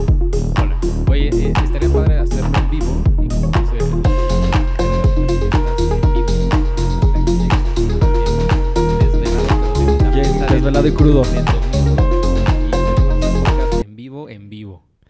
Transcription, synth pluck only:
0.08 0.17 D#4 medium
0.21 0.29 F4 medium
0.33 0.45 G#4 medium
0.58 0.67 D#4 loud
0.82 0.91 F4 medium
1.07 1.19 G#4 medium
1.20 1.28 D#4 medium
1.32 1.44 F4 medium
1.45 1.50 G#4 medium
1.57 1.62 D#4 medium
1.82 1.90 F4 medium
1.94 2.03 G#4 loud
2.06 2.15 D#4 medium
2.19 2.28 F4 medium
2.31 2.43 G#4 medium
2.56 2.65 D#4 loud
2.81 2.90 F4 medium
3.06 3.18 G#4 medium
3.18 3.27 D#4 medium
3.30 3.36 D#5 medium
3.43 3.48 C#5 medium
3.55 3.64 F4 medium
3.68 3.76 A#4 medium
3.80 3.89 G#4 loud
3.93 4.01 F4 medium
4.05 4.14 D#4 medium
4.18 4.26 F4 medium
4.30 4.42 G#4 medium
4.54 4.63 D#4 loud
4.79 4.88 F4 medium
5.04 5.16 G#4 medium
5.17 5.25 D#4 medium
5.29 5.41 F4 medium
5.41 5.46 G#4 medium
5.53 5.59 D#4 medium
5.78 5.87 F4 medium
5.91 5.99 G#4 loud
6.03 6.12 D#4 medium
6.16 6.24 F4 medium
6.28 6.40 G#4 medium
6.52 6.61 D#4 loud
6.77 6.86 F4 medium
7.02 7.14 G#4 medium
7.15 7.23 D#4 medium
7.27 7.39 F4 medium
7.40 7.45 G#4 medium
7.52 7.57 D#4 medium
7.77 7.86 F4 medium
7.89 7.98 G#4 loud
8.02 8.10 D#4 medium
8.14 8.23 F4 medium
8.26 8.38 G#4 medium
8.51 8.60 D#4 loud
8.76 8.85 F4 medium
9.01 9.13 G#4 medium
9.13 9.22 D#4 medium
9.25 9.38 F4 medium
9.38 9.43 G#4 medium
9.50 9.56 D#4 medium
9.75 9.84 F4 medium
9.88 9.96 G#4 loud
10.00 10.09 D#4 medium
10.13 10.21 F4 medium
10.25 10.37 G#4 medium
10.49 10.58 D#4 loud
10.74 10.83 F4 medium
10.99 11.11 G#4 medium
11.12 11.20 D#4 medium
11.24 11.33 D#5 medium
11.37 11.42 D#5 medium
11.48 11.57 C#5 medium
11.73 11.85 C#5 medium
11.86 11.94 A#4 medium
11.98 12.07 D#4 medium
12.11 12.19 F4 medium
12.23 12.35 G#4 medium
12.48 12.57 D#4 loud
12.73 12.81 F4 medium
12.97 13.09 G#4 medium
13.10 13.18 D#4 medium
13.22 13.31 D#5 medium
13.35 13.40 G#4 medium
13.47 13.52 D#4 medium
13.72 13.81 F4 medium

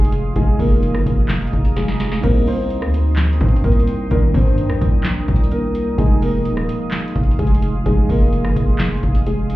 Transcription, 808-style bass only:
0.00 0.34 F1 loud
0.36 0.58 F1 loud
0.59 0.96 F1 loud
0.95 1.06 G1 loud
1.06 1.51 F1 loud
1.53 2.21 F1 loud
2.23 2.84 C2 loud
2.82 3.38 D2 loud
3.41 3.63 G2 loud
3.64 4.09 C2 loud
4.11 4.33 C2 loud
4.34 4.71 G2 loud
4.70 4.81 A#1 loud
4.81 5.04 C2 loud
5.28 5.96 C2 loud
5.98 6.47 F1 loud
6.45 6.68 D#1 loud
7.16 7.38 F1 loud
7.39 7.84 F1 loud
7.86 8.08 F1 loud
8.09 8.46 F1 loud
8.44 8.56 G1 loud
8.56 9.01 F1 loud
9.03 9.56 F1 loud

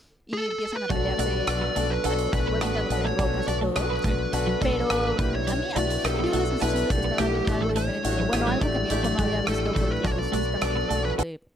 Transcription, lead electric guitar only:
0.33 0.76 A4 medium
0.76 0.91 B4 medium
0.91 1.19 D5 medium
1.20 1.93 D5 medium
1.91 2.05 B4 medium
2.05 2.33 A4 medium
2.33 2.61 B4 medium
2.62 3.06 B4 medium
3.05 3.45 C#5 medium
3.48 3.56 D5 medium
3.77 4.33 B4 medium
4.34 4.60 B4 medium
4.62 4.91 A4 medium
4.91 5.35 B4 medium
5.35 5.77 C#5 medium
5.77 6.06 D5 medium
6.06 6.58 A4 medium
6.62 6.89 B4 medium
6.92 7.17 D5 medium
7.20 7.62 G4 medium
7.63 7.68 A4 medium
7.77 8.62 C#5 medium
8.63 9.44 D5 medium
9.49 9.92 A4 medium
9.91 10.05 B4 medium
10.05 10.11 D5 medium
10.12 10.19 C#5 medium
10.19 10.33 D5 medium
10.34 11.01 D5 medium
11.05 11.10 B4 medium
11.20 11.23 A4 medium

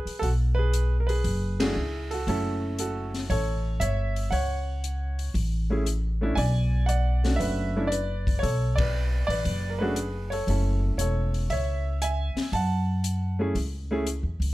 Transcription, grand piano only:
0.00 0.19 G#4 medium
0.00 0.22 B4 medium
0.19 0.31 F#4 medium
0.19 0.28 A4 medium
0.55 0.95 B4 medium
0.59 0.97 G#4 medium
1.00 1.09 A#4 medium
1.07 1.57 G#4 medium
1.07 1.60 B4 medium
1.60 1.74 A3 medium
1.60 1.74 C#4 medium
1.60 1.75 D4 medium
1.60 2.09 E4 medium
1.60 1.75 F#4 medium
1.60 2.13 G#4 medium
2.11 2.60 F#4 medium
2.11 2.28 A4 medium
2.28 3.71 A3 medium
2.28 3.72 C#4 medium
2.28 3.72 E4 medium
2.28 2.78 A4 medium
2.80 3.27 F#4 medium
2.80 3.27 A4 medium
3.30 3.78 A4 medium
3.30 3.80 C#5 medium
3.80 4.29 C#5 medium
3.80 4.33 E5 medium
4.31 5.31 C#5 medium
4.31 5.30 F#5 medium
5.70 5.84 A3 medium
5.70 5.85 C#4 medium
5.70 5.85 E4 medium
5.70 5.85 G#4 medium
6.21 6.36 A3 medium
6.21 6.36 C#4 medium
6.21 6.36 D4 medium
6.21 6.36 E4 medium
6.35 6.85 D5 medium
6.35 6.89 G#5 loud
6.86 7.36 D5 medium
6.86 7.40 F#5 medium
7.24 7.72 A3 medium
7.24 7.72 C#4 medium
7.24 7.72 D4 medium
7.24 7.72 F#4 medium
7.36 7.88 B4 medium
7.36 7.85 E5 medium
7.76 7.90 A3 medium
7.76 7.90 C#4 medium
7.76 7.90 D4 medium
7.76 7.91 E4 medium
7.87 8.42 D5 medium
7.92 8.39 B4 medium
8.39 8.76 A4 medium
8.39 8.73 C#5 medium
8.76 9.25 D5 medium
8.80 9.27 B4 medium
9.27 9.68 B4 medium
9.27 9.71 D5 loud
9.70 9.80 A#4 medium
9.79 9.95 A3 medium
9.79 9.95 C#4 medium
9.79 9.95 D4 medium
9.79 9.96 F#4 medium
9.79 10.29 G#4 medium
9.79 10.32 B4 medium
10.30 10.48 A4 medium
10.30 10.79 C#5 medium
10.48 11.92 A3 soft
10.48 11.92 C#4 soft
10.48 11.93 E4 soft
10.48 10.99 A4 medium
10.98 11.48 A4 medium
10.98 11.46 C#5 medium
11.50 11.99 C#5 medium
11.50 12.02 E5 medium
12.02 12.50 E5 medium
12.02 12.54 G#5 medium
12.53 13.53 F#5 medium
12.53 13.52 A5 medium
13.39 13.54 A3 medium
13.39 13.54 C#4 medium
13.39 13.54 E4 medium
13.39 13.55 G#4 medium
13.91 14.05 A3 medium
13.91 14.05 C#4 medium
13.91 14.06 E4 medium
13.91 14.06 G#4 medium

